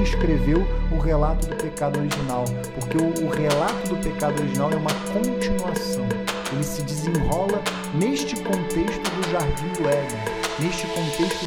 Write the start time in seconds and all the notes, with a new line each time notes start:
Already playing: D1 F#3 D4 B4
0.13 cross-stick
0.21 cross-stick
0.56 cross-stick
1.42 G3 E4 B4, closed hi-hat
1.52 cross-stick
1.59 cross-stick, closed hi-hat
1.77 closed hi-hat
1.94 cross-stick, closed hi-hat
2.12 clap, closed hi-hat
2.29 closed hi-hat
2.46 closed hi-hat
2.64 cross-stick, closed hi-hat
2.81 closed hi-hat
2.91 cross-stick
2.99 cross-stick, closed hi-hat
3.16 closed hi-hat
3.33 cross-stick, closed hi-hat
3.51 clap, closed hi-hat
3.68 clap, closed hi-hat
3.86 closed hi-hat
4.03 closed hi-hat
4.20 closed hi-hat
4.30 cross-stick
4.37 cross-stick, closed hi-hat
4.55 closed hi-hat
4.72 cross-stick, closed hi-hat
4.89 clap, closed hi-hat
5.06 closed hi-hat
5.24 closed hi-hat
5.41 cross-stick, closed hi-hat
5.59 closed hi-hat
5.68 cross-stick
5.76 cross-stick, closed hi-hat
5.93 closed hi-hat
6.11 cross-stick, closed hi-hat
6.28 clap, closed hi-hat
6.45 clap, closed hi-hat
6.62 closed hi-hat
6.80 closed hi-hat
6.97 F#3 D4 A4, closed hi-hat, riser
7.07 cross-stick
7.15 cross-stick, closed hi-hat
7.32 closed hi-hat
7.49 cross-stick, closed hi-hat
7.66 clap, closed hi-hat
7.84 closed hi-hat
8.01 closed hi-hat
8.19 cross-stick, closed hi-hat
8.36 closed hi-hat
8.45 cross-stick
8.53 cross-stick, closed hi-hat
8.70 closed hi-hat
8.88 cross-stick, closed hi-hat
9.05 clap, closed hi-hat
9.23 clap, closed hi-hat
9.40 closed hi-hat
9.57 closed hi-hat
9.74 E4, closed hi-hat
9.84 cross-stick
9.92 cross-stick, closed hi-hat
10.10 closed hi-hat
10.27 cross-stick, closed hi-hat
10.44 clap, closed hi-hat
10.61 closed hi-hat
10.79 closed hi-hat
10.96 cross-stick, closed hi-hat
11.13 closed hi-hat
11.23 cross-stick
11.31 cross-stick, closed hi-hat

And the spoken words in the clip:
escreveu o relato do pecado original, porque o, o relato do pecado original é uma continuação ele se desenrola neste contexto do jardim do Éden, neste contexto